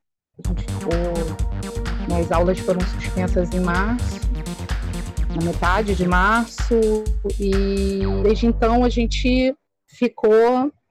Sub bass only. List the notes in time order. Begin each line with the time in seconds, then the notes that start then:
0.45 G1
1.15 G1
1.39 D2
1.75 G1
1.86 G1
2.10 D2
2.34 G1
3.04 G1
3.28 D2
3.64 G1
3.75 G1
3.99 D2
4.23 F1
4.93 F1
5.17 C2
5.53 F1
5.64 F1
5.88 C2
6.12 F1
6.82 F1
7.06 C2
7.42 F1
7.53 F1
7.77 C2
8.01 G1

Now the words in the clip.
a gente ficou, né, as aulas foram suspensas em março, na metade de março, e desde então a gente ficou